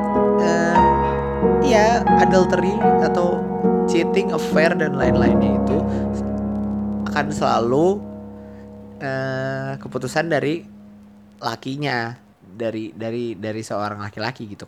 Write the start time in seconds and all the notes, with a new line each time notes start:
Already playing: G#3 B3 G#4 G#5 B5
0.15 G#3 B3 G#4
0.75 C#2 A#5
1.42 F#3 A#3 A#4
2.07 F#3 A#3 A#4 G#5
2.81 F#3 A#3 A#4 F#5
3.63 F#3 A#3 A#4
4.51 F#3 A#3 A#4
5.01 C#2
5.07 G#2
5.13 F3
5.19 G#3
5.25 C#4
5.30 F4
5.34 C#5